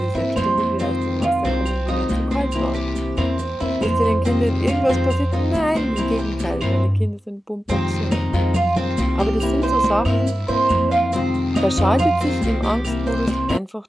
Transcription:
Already playing: G2 C4
0.14 G2 E3 A#3 C4 E4, high conga, maracas
0.36 F2 E3 A#3 C4 E4 C5, high conga, short guiro, claves, maracas
0.58 high conga, short guiro, maracas
0.79 C3 D#3 G#3 C4 F4, high conga, long guiro, maracas
1.01 high conga, maracas
1.22 F4, high conga, short guiro, claves, maracas
1.44 C2 D#3 G#3 C4 F4, high conga, short guiro, maracas
1.66 muted nylon-string guitar stroke, high conga, long guiro, claves, maracas
1.88 D#3 G#3 C4 D#4 F4, high conga, maracas
2.09 C2 D#3 G#3 C4 F4, high conga, short guiro, maracas
2.31 C4, high conga, short guiro, maracas
2.52 C3 E3 A#3 C4 E4, high conga, long guiro, claves, maracas
2.74 G4, high conga, maracas
2.95 high conga, short guiro, maracas
3.17 E2 E3 A#3 C4 E4, short guiro, claves, maracas
3.38 muted nylon-string guitar stroke, high conga, long guiro, maracas
3.60 E2 E3 A#3 C4 E4, high conga, maracas
3.81 F2 E3 A#3 C4 E4 C5, high conga, short guiro, claves, maracas
4.03 short guiro, maracas
4.24 C3 D#3 G#3 C4 F4, high conga, long guiro, maracas
4.46 high conga, maracas
4.67 F4, high conga, short guiro, claves, maracas
4.89 F2 D#3 G#3 C4 F4, high conga, short guiro, maracas
5.10 muted nylon-string guitar stroke, high conga, long guiro, claves, maracas
5.32 D#3 G#3 C4 D#4 F4, high conga, maracas
5.53 C2 D#3 G#3 C4 F4, high conga, short guiro, maracas
5.74 C4, high conga, short guiro, maracas
5.96 C3 E3 A#3 C4 E4, high conga, long guiro, claves, maracas
6.18 G4, high conga, maracas
6.39 high conga, short guiro, maracas
6.61 G2 E3 A#3 C4 E4, short guiro, claves, maracas
7.68 F2 C3 D#3 G#3 C4 F4, high conga, long guiro, maracas
7.90 high conga, maracas
8.12 D#4, high conga, short guiro, claves, maracas
8.33 F2 D#3 G#3 C4 F4, high conga, short guiro, maracas
8.54 F4, muted nylon-string guitar stroke, high conga, low conga, long guiro, claves, maracas
8.76 D#3 G#3 C4 F4, high conga, low conga, maracas
8.97 C2 D#3 G#3 C4 F4, high conga, short guiro, maracas
9.19 G4, high conga, short guiro, maracas
9.40 C3 E3 A#3 C4 E4, high conga, long guiro, claves, maracas
9.62 C5, high conga, maracas
9.84 high conga, short guiro, maracas
10.05 G2 E3 A#3 C4 E4, short guiro, claves, maracas
10.27 muted nylon-string guitar stroke, high conga, long guiro, maracas
10.48 G2 E3 A#3 C4 E4 C5, high conga, maracas
10.69 F2 E3 A#3 C4 E4, high conga, short guiro, claves, maracas
10.91 F4, short guiro, maracas
11.12 C3 D#3 G#3 C4 F4, high conga, long guiro, maracas
11.34 high conga, maracas
11.55 D#4, high conga, short guiro, claves, maracas
11.77 F2 D#3 G#3 C4 F4, high conga, short guiro, maracas
11.99 F4, muted nylon-string guitar stroke, high conga, low conga, long guiro, claves, maracas
12.21 D#3 G#3 C4 F4, high conga, maracas
12.41 C2 D#3 G#3 C4 F4, high conga, short guiro, maracas
12.62 G4, high conga, short guiro, maracas
12.84 C3 E3 A#3 C4 E4, high conga, long guiro, claves, maracas
13.06 C5, high conga, maracas
13.27 high conga, short guiro, maracas
13.49 G2 E3 A#3 C4 E4, short guiro, claves, maracas

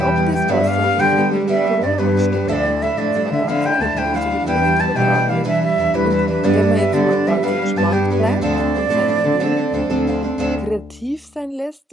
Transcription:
0.00 E2 B2 E3 G3 B3 E4 G5
0.16 E3 G3 B3 E4
0.32 E3 G3 B3 E4 G5
0.48 G2 D3 G3 B3 D4 G4 E5
0.66 G3 B3 D4 G4 F5
0.82 G3 B3 D4 G4
0.99 G2 D3 G3 B3 D4 G4 G5
1.16 G3 B3 D4 G4
1.31 G3 B3 D4 G4
1.47 G2 D3 G3 B3 D4 G4 E5
1.66 G3 B3 D4 G4
1.81 G2 G3 B3 D4 G4 D5
1.98 G2 D3 G3 B3 D4 G4 B4
2.15 G3 B3 D4 G4
2.32 G3 B3 D4 G4
2.48 D2 D3 F3 A3 D4 E4 E5
2.53 D5
2.65 A3 D4 E4
2.82 F3 A3 D4 E4 E5
2.97 A2 D3 F3 A3 D4 E4 D5
3.15 F3 A3 D4 E4
3.31 D3 A3 D4 E4 E5
3.47 D3 F3 A3 D4 E4 F5
3.65 A3 D4 E4 G5
3.80 D2 F3 A3 D4 E4 A5
3.96 D2 D3 F3 A3 D4 E4 G5
4.14 F3 A3 D4 E4 F5
4.30 A3 D4 E4
4.46 E2 B2 E3 G3 D4 E4 G5
4.63 E3 G3 D4 E4
4.79 E3 G3 D4 E4 A5
4.95 E2 B2 E3 G3 D4 E4 G5
5.13 E3 G3 D4 E4
5.29 E3 G3 D4 E4 F5
5.44 E2 B2 E3 G3 D4 E4 E5
5.61 E3 G3 D4 E4 E5
5.78 E2 E3 G3 D4 E4
5.94 E2 B2 E3 G3 D4 E4 B4
6.10 E3 G3 D4 E4
6.27 E3 G3 D4 E4 B4
6.43 G2 D3 G3 B3 D4 G4 D5
6.61 G3 B3 D4 G4
6.77 G3 B3 D4 G4 E5
6.93 G2 D3 G3 B3 D4 G4 D5
7.11 G3 B3 D4 G4
7.27 G3 B3 D4 G4 E5
7.43 G2 D3 G3 B3 D4 G4 F5
7.61 G3 B3 D4 G4
7.76 G2 G3 B3 D4 G4 A5
7.92 G2 D3 G3 B3 D4 G4 G5
8.10 G3 B3 D4 G4
8.18 E5
8.26 G3 B3 D4 G4 D5
8.41 D2 D3 F3 C4 D4 A4 D5
8.59 C4 D4 A4
8.74 F3 C4 D4 A4
8.90 A2 D3 F3 C4 D4 A4
9.08 F3 C4 D4 A4
9.24 D3 C4 D4 A4
9.40 D3 F3 C4 D4 A4
9.57 C4 D4 A4
9.73 D2 F3 C4 D4 A4
9.90 D2 D3 F3 C4 D4 A4
10.07 F3 C4 D4 A4
10.23 C4 D4 A4
10.38 D2 D3 F3 C4 D4 A4

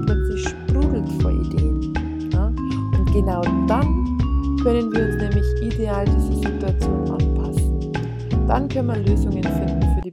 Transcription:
Already playing: D3 G#3 A#3 C#4 F#4
0.07 C#2 F#4, kick, closed hi-hat, maracas
0.31 high conga, maracas
0.43 E2, cross-stick, closed hi-hat, maracas
0.68 kick, closed hi-hat, maracas
0.81 D#2 D#3 F#3 A#3 C#4 D#4, closed hi-hat, high conga, low conga, maracas
1.06 high conga, maracas
1.19 D#4, kick, closed hi-hat, maracas
1.44 maracas
1.57 kick, closed hi-hat, maracas
1.81 muted upright bass stroke, maracas
1.94 D#2, cross-stick, closed hi-hat, maracas
2.20 maracas
2.31 kick, closed hi-hat, low conga, maracas
2.57 C4, maracas
2.70 G#1, closed hi-hat, high conga, maracas
2.93 kick, cross-stick, maracas
3.06 A#1 F3 G3 A3 C4 E4, kick, closed hi-hat, maracas
3.31 high conga, maracas
3.43 D2 F3 G3 A3 C4 E4, cross-stick, closed hi-hat, maracas
3.68 A3, closed hi-hat, maracas
3.82 B3, kick, closed hi-hat, high conga, low conga, maracas
4.06 high conga, maracas
4.19 C#2 C#4, kick, closed hi-hat, maracas
4.43 maracas
4.57 D#4, closed hi-hat, maracas
4.80 muted upright bass stroke, maracas
4.92 B1 E3 G#3 B3 D#4 G4, closed hi-hat, maracas
4.96 F#4 G#4, cross-stick
5.19 cross-stick, maracas
5.31 kick, closed hi-hat, low conga, maracas
5.56 maracas
5.70 A#1, closed hi-hat, high conga, maracas
5.93 maracas
6.06 C#2 G#3 A#3 C#4 D4 F#4, kick, closed hi-hat, maracas
6.31 high conga, maracas
6.43 D2, cross-stick, closed hi-hat, maracas
6.68 kick, closed hi-hat, maracas
6.81 D#2 D#3 F#3 A#3 C#4 F#4, closed hi-hat, high conga, low conga, maracas
7.06 high conga, maracas
7.20 kick, closed hi-hat, maracas
7.44 maracas
7.57 kick, closed hi-hat, maracas
7.81 muted upright bass stroke, maracas
7.94 A#1, cross-stick, closed hi-hat, maracas
8.19 maracas
8.31 D#3 G#3 A#3 C4 F#4, kick, closed hi-hat, low conga, maracas
8.56 maracas
8.70 G#1, closed hi-hat, high conga, maracas
8.94 cross-stick, high conga, maracas
9.07 E3 G#3 B3 C#4 D#4, kick, closed hi-hat, maracas
9.31 high conga, maracas
9.43 C#2 D#3 E3 G#3 B3 C#4 E5, cross-stick, closed hi-hat, maracas
9.68 closed hi-hat, maracas
9.82 G#5, kick, closed hi-hat, high conga, low conga, maracas

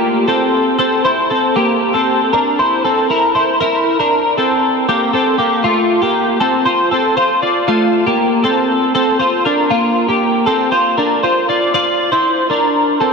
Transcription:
Already playing: A#3 G4
0.28 C4 A4
0.79 C4 A4
1.05 E4 C5
1.30 C4 A4
1.56 A#3 G4
1.94 C4 A4
2.33 D4 A#4
2.59 E4 C5
2.85 C4 A4
3.10 E4 A#4
3.35 E4 C5
3.61 E4 A#4
4.00 D4 A#4
4.38 C4 A4
4.89 A#3 G4
5.13 C4 A4
5.38 A#3 G4
5.64 A3 F4
6.02 A#3 G4
6.40 C4 A4
6.65 F4 C5
6.91 C4 A4
7.17 F4 C5
7.42 F4 D5
7.68 A3 F4
8.06 A#3 G4
8.44 C4 A4
8.95 C4 A4
9.19 F4 C5
9.45 D4 A#4
9.70 A#3 F4
10.08 A#3 G4
10.46 C4 A4
10.72 F4 C5
10.98 D4 A#4
11.23 F4 C5
11.49 F4 D5
11.74 F4 D5
12.12 E4 C5
12.50 D4 A#4
13.01 C4 A4

